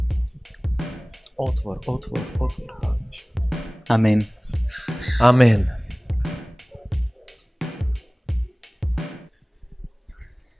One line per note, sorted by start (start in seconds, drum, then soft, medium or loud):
0.11 kick loud
0.11 closed hi-hat medium
0.45 closed hi-hat medium
0.64 kick medium
0.79 snare loud
0.79 closed hi-hat medium
1.14 closed hi-hat medium
1.46 kick medium
1.46 closed hi-hat medium
1.83 closed hi-hat medium
2.16 snare loud
2.16 closed hi-hat medium
2.35 kick medium
2.50 closed hi-hat medium
2.83 kick loud
2.83 closed hi-hat medium
3.18 closed hi-hat medium
3.37 kick medium
3.52 snare loud
3.52 closed hi-hat medium
3.86 closed hi-hat medium
4.21 closed hi-hat medium
4.54 kick medium
4.54 closed hi-hat medium
4.88 snare loud
4.88 closed hi-hat medium
5.08 kick medium
5.22 closed hi-hat medium
5.56 kick loud
5.56 closed hi-hat medium
5.90 closed hi-hat medium
6.10 kick medium
6.25 snare loud
6.25 closed hi-hat medium
6.59 closed hi-hat medium
6.92 kick medium
6.92 closed hi-hat medium
7.28 closed hi-hat medium
7.61 snare loud
7.61 closed hi-hat medium
7.81 kick medium
7.95 closed hi-hat medium
8.29 kick loud
8.29 closed hi-hat medium
8.63 closed hi-hat medium
8.83 kick medium
8.98 snare loud
8.98 closed hi-hat medium